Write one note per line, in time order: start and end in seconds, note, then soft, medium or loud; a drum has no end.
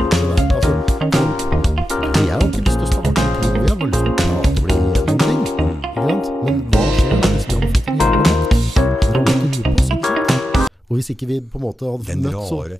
0.00 0.36 C#4 medium
0.00 0.37 F4 medium
0.00 0.37 G#4 medium
0.00 0.12 C5 medium
0.12 0.39 F2 medium
0.12 0.36 C#5 medium
0.12 snare loud
0.12 clap medium
0.12 closed hi-hat medium
0.37 0.55 C#2 medium
0.37 0.46 C#4 medium
0.37 0.50 F5 medium
0.37 kick loud
0.37 closed hi-hat medium
0.50 0.75 C#5 medium
0.50 kick medium
0.63 0.80 D#2 loud
0.63 0.96 C#4 medium
0.63 0.71 D#4 medium
0.63 0.96 F4 medium
0.63 0.96 G4 medium
0.63 0.97 A#4 medium
0.63 kick loud
0.63 closed hi-hat medium
0.88 muted clean electric guitar stroke soft
0.88 kick loud
0.88 closed hi-hat medium
1.01 1.10 D#3 medium
1.01 1.09 C#4 medium
1.13 1.31 D#3 loud
1.13 1.64 C#4 medium
1.13 1.22 C#4 medium
1.13 1.64 F4 medium
1.13 1.64 G4 medium
1.13 1.64 A#4 medium
1.13 snare loud
1.13 clap medium
1.13 closed hi-hat medium
1.39 muted clean electric guitar stroke soft
1.39 closed hi-hat medium
1.52 1.61 D#2 medium
1.52 1.60 D#4 medium
1.64 1.82 D#2 loud
1.64 kick loud
1.64 closed hi-hat medium
1.78 1.85 F4 medium
1.90 2.40 C#4 medium
1.90 2.40 F4 medium
1.90 2.40 G4 medium
1.90 2.40 A#4 medium
1.90 muted clean electric guitar stroke soft
1.90 closed hi-hat medium
2.03 2.11 D#4 medium
2.15 2.24 D#3 loud
2.15 snare loud
2.15 clap medium
2.15 closed hi-hat medium
2.41 2.50 D#2 medium
2.41 2.49 C#4 medium
2.41 kick loud
2.41 closed hi-hat medium
2.53 2.62 G#1 medium
2.53 closed hi-hat medium
2.66 2.93 A#1 loud
2.66 2.74 A#3 medium
2.66 2.99 C#4 medium
2.66 2.99 F4 medium
2.66 3.00 G#4 medium
2.66 3.00 C5 medium
2.66 kick loud
2.66 closed hi-hat medium
2.92 muted clean electric guitar stroke soft
2.92 kick loud
2.92 closed hi-hat medium
3.04 3.13 C#2 medium
3.04 3.13 G#3 medium
3.04 closed hi-hat medium
3.16 3.35 A#1 medium
3.16 3.25 G#3 medium
3.16 3.67 C#4 medium
3.16 3.67 F4 medium
3.16 3.67 G#4 medium
3.16 3.67 C5 medium
3.16 snare loud
3.16 clap medium
3.16 closed hi-hat medium
3.42 3.69 G#1 loud
3.42 muted clean electric guitar stroke soft
3.42 closed hi-hat medium
3.55 3.63 A#3 medium
3.68 kick loud
3.68 closed hi-hat medium
3.81 3.89 C#4 medium
3.93 4.11 A#1 medium
3.93 4.43 C#4 medium
3.93 4.43 F4 medium
3.93 4.43 G#4 medium
3.93 4.43 C5 medium
3.93 muted clean electric guitar stroke soft
3.93 closed hi-hat medium
4.06 4.14 A#3 medium
4.18 4.36 F2 loud
4.18 snare loud
4.18 clap medium
4.18 closed hi-hat medium
4.44 4.62 C#2 medium
4.44 4.52 C#4 medium
4.44 kick loud
4.44 closed hi-hat medium
4.56 kick medium
4.56 closed hi-hat medium
4.69 4.87 D#2 loud
4.69 5.03 C#4 medium
4.69 4.77 D#4 medium
4.69 5.03 F4 medium
4.69 5.03 G4 medium
4.69 5.03 A#4 medium
4.69 kick loud
4.69 closed hi-hat medium
4.95 muted clean electric guitar stroke soft
4.95 kick loud
4.95 closed hi-hat medium
5.08 5.17 D#3 medium
5.08 5.16 C#4 medium
5.08 closed hi-hat medium
5.20 5.38 D#3 loud
5.20 5.70 C#4 medium
5.20 5.28 C#4 medium
5.20 5.70 F4 medium
5.20 5.71 G4 medium
5.20 5.71 A#4 medium
5.20 snare loud
5.20 clap medium
5.20 closed hi-hat medium
5.46 muted clean electric guitar stroke soft
5.46 closed hi-hat medium
5.58 5.67 D#2 medium
5.58 5.67 D#4 medium
5.84 5.92 F4 medium
5.97 6.47 C#4 medium
5.97 6.47 F4 medium
5.97 6.47 G4 medium
5.97 6.47 A#4 medium
5.97 muted clean electric guitar stroke soft
6.09 6.17 D#4 medium
6.48 6.56 C#4 medium
6.73 7.00 G#1 loud
6.73 6.81 G#3 medium
6.73 7.40 D#4 medium
6.73 7.40 F4 medium
6.73 7.40 A#4 medium
6.73 7.40 C5 medium
6.73 kick loud
6.73 crash medium
6.99 muted clean electric guitar stroke soft
6.99 kick loud
6.99 closed hi-hat medium
7.11 7.20 A#1 medium
7.11 7.19 G#3 medium
7.23 7.42 G#1 medium
7.23 7.32 G#3 medium
7.23 snare loud
7.23 clap medium
7.23 closed hi-hat medium
7.49 7.76 F1 medium
7.49 muted clean electric guitar stroke soft
7.49 closed hi-hat medium
7.62 7.70 A#3 medium
7.75 kick loud
7.75 closed hi-hat medium
7.88 7.95 C4 medium
8.00 8.18 G#1 medium
8.00 8.50 D#4 medium
8.00 8.50 F4 medium
8.00 8.50 A#4 medium
8.00 8.50 C5 loud
8.00 muted clean electric guitar stroke soft
8.00 closed hi-hat medium
8.13 8.21 G#3 medium
8.25 8.44 D#2 loud
8.25 snare loud
8.25 clap loud
8.25 closed hi-hat medium
8.51 8.69 A#1 medium
8.51 8.59 A#3 medium
8.51 kick loud
8.51 open hi-hat medium
8.76 8.94 C2 loud
8.76 8.84 C4 medium
8.76 9.43 E4 medium
8.76 9.43 G4 medium
8.76 9.43 A#4 medium
8.76 9.43 C#5 medium
8.76 kick loud
8.76 closed hi-hat medium
9.02 muted clean electric guitar stroke soft
9.02 kick loud
9.02 closed hi-hat medium
9.15 9.24 C3 loud
9.15 9.23 C#4 medium
9.27 9.45 C3 loud
9.27 9.35 C#4 medium
9.27 snare loud
9.27 clap medium
9.27 closed hi-hat loud
9.53 muted clean electric guitar stroke soft
9.53 closed hi-hat medium
9.65 9.74 C2 medium
9.65 9.73 D#4 medium
9.78 9.96 C2 loud
9.78 kick loud
9.78 closed hi-hat medium
9.91 9.99 E4 medium
10.03 10.53 E4 medium
10.03 10.53 G4 medium
10.03 10.54 A#4 medium
10.03 10.54 C#5 loud
10.03 muted clean electric guitar stroke soft
10.03 closed hi-hat medium
10.16 10.24 D#4 medium
10.29 10.38 C3 loud
10.29 snare loud
10.29 clap loud
10.29 closed hi-hat medium
10.54 10.63 F1 medium
10.54 10.62 C4 medium
10.54 10.68 D#4 medium
10.54 10.68 G4 medium
10.54 10.68 G#4 medium
10.54 10.61 B4 medium
10.54 kick loud
10.54 open hi-hat medium
10.61 10.68 C5 medium